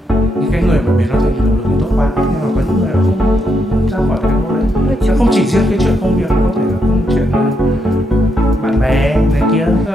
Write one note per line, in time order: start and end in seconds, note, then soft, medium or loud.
0.09 0.28 F#1 loud
0.09 0.23 A3 loud
0.09 0.23 C#4 medium
0.09 0.23 F#4 medium
0.09 0.23 A4 loud
0.35 0.49 A3 medium
0.35 0.49 C#4 medium
0.35 0.49 F#4 medium
0.35 0.49 A4 medium
0.48 0.57 F#1 medium
0.61 0.80 F#1 loud
0.61 0.75 A3 medium
0.61 0.75 C#4 medium
0.61 0.75 F#4 medium
0.61 0.75 A4 medium
0.87 1.05 F#2 loud
0.87 1.01 A3 medium
0.87 1.01 C#4 medium
0.87 1.01 F#4 medium
0.87 1.01 B4 medium
1.13 1.31 F#1 medium
1.13 1.26 A3 loud
1.13 1.26 C#4 medium
1.13 1.26 F#4 medium
1.13 1.27 A4 loud
1.39 1.57 G#1 medium
1.39 1.52 A3 medium
1.39 1.52 C#4 medium
1.39 1.52 F#4 medium
1.39 1.52 A4 medium
1.65 1.83 F#1 loud
1.65 1.78 A3 medium
1.65 1.78 C#4 medium
1.65 1.78 F#4 medium
1.65 1.78 A4 medium
1.91 2.09 F#1 loud
1.91 2.04 A3 medium
1.91 2.04 C#4 medium
1.91 2.04 F#4 medium
1.91 2.04 A4 medium
2.17 2.35 F#1 loud
2.17 2.30 A3 loud
2.17 2.30 C#4 loud
2.17 2.30 F#4 loud
2.17 2.30 G#4 loud
2.43 2.56 A3 medium
2.43 2.56 C#4 medium
2.43 2.56 F#4 medium
2.43 2.56 A4 medium
2.55 2.64 F#1 medium
2.68 2.86 F#1 medium
2.68 2.82 A3 medium
2.68 2.82 C#4 medium
2.68 2.82 F#4 medium
2.68 2.82 A4 medium
2.94 3.12 F#2 medium
2.94 3.08 A3 medium
2.94 3.08 C#4 medium
2.94 3.08 F#4 medium
2.94 3.08 A4 medium
3.20 3.38 F#1 loud
3.20 3.33 A3 loud
3.20 3.33 C#4 medium
3.20 3.33 F#4 medium
3.20 3.33 A4 loud
3.46 3.64 G#1 medium
3.46 3.59 A3 medium
3.46 3.59 C#4 medium
3.46 3.59 F#4 medium
3.46 3.59 A4 medium
3.71 3.90 F#1 loud
3.71 3.85 A3 medium
3.71 3.85 C#4 medium
3.71 3.85 F#4 medium
3.71 3.85 A4 medium
3.97 4.16 F#1 medium
3.97 4.11 A3 medium
3.97 4.11 C#4 medium
3.97 4.11 F#4 medium
3.97 4.11 A4 medium
4.23 4.41 F#1 loud
4.23 4.37 A3 loud
4.23 4.37 C#4 loud
4.23 4.37 F#4 loud
4.23 4.37 A4 loud
4.49 4.63 A3 medium
4.49 4.63 C#4 medium
4.49 4.63 F#4 medium
4.49 4.63 A4 medium
4.62 4.71 F#1 loud
4.75 4.93 F#1 medium
4.75 4.89 A3 medium
4.75 4.89 C#4 medium
4.75 4.89 F#4 medium
4.75 4.89 G#4 medium
5.01 5.28 F#1 loud
5.01 5.14 A3 medium
5.01 5.14 C#4 medium
5.01 5.14 F#4 medium
5.01 5.14 A4 medium
5.27 5.40 A3 loud
5.27 5.40 C#4 medium
5.27 5.40 F#4 medium
5.27 5.40 A4 loud
5.52 5.71 F#1 loud
5.52 5.66 A3 medium
5.52 5.66 C#4 medium
5.52 5.66 F#4 medium
5.52 5.66 A4 medium
5.78 5.97 F#1 loud
5.78 5.92 A3 medium
5.78 5.92 C#4 medium
5.78 5.92 F#4 medium
5.78 5.92 A4 medium
6.04 6.22 E1 medium
6.04 6.18 A3 medium
6.04 6.18 C#4 medium
6.04 6.18 F#4 medium
6.04 6.18 A4 medium
6.30 6.48 F#1 loud
6.30 6.44 A3 loud
6.30 6.44 C#4 loud
6.30 6.44 F#4 loud
6.30 6.44 A4 loud
6.56 6.69 A3 medium
6.56 6.69 C#4 medium
6.56 6.69 F#4 medium
6.56 6.69 G#4 medium
6.69 6.78 F#1 medium
6.82 7.00 F#1 loud
6.82 6.95 A3 medium
6.82 6.95 C#4 medium
6.82 6.95 F#4 medium
6.82 6.95 A4 medium
7.07 7.35 F#1 loud
7.07 7.21 A3 medium
7.07 7.21 C#4 medium
7.07 7.21 F#4 medium
7.07 7.21 B4 medium
7.33 7.47 A3 loud
7.33 7.47 C#4 medium
7.33 7.47 F#4 medium
7.33 7.47 G#4 loud
7.59 7.78 F#1 loud
7.59 7.73 A3 medium
7.59 7.73 C#4 medium
7.59 7.73 F#4 medium
7.59 7.73 B4 medium
7.85 8.03 F#1 loud
7.85 7.99 A3 medium
7.85 7.99 C#4 medium
7.85 7.99 F#4 medium
7.85 7.99 A4 medium
8.11 8.29 G#1 medium
8.11 8.25 A3 medium
8.11 8.25 C#4 medium
8.11 8.25 F#4 medium
8.11 8.25 B4 medium
8.37 8.55 A1 loud
8.37 8.50 A3 loud
8.37 8.51 C#4 loud
8.37 8.51 E4 loud
8.37 8.51 A4 loud
8.63 8.76 A3 medium
8.63 8.76 C#4 medium
8.63 8.76 E4 medium
8.63 8.76 A4 medium
8.76 8.85 A1 loud
8.88 9.07 A1 loud
8.88 9.02 A3 medium
8.88 9.02 C#4 medium
8.88 9.02 E4 medium
8.88 9.02 A4 medium
9.15 9.42 A1 medium
9.15 9.28 A3 medium
9.15 9.28 C#4 medium
9.15 9.28 E4 medium
9.15 9.28 A4 medium
9.41 9.54 A3 loud
9.41 9.54 C#4 loud
9.41 9.54 E4 medium
9.41 9.54 A4 loud
9.66 9.85 A1 medium
9.66 9.80 A3 medium
9.66 9.80 C#4 medium
9.66 9.80 E4 medium
9.66 9.80 A4 medium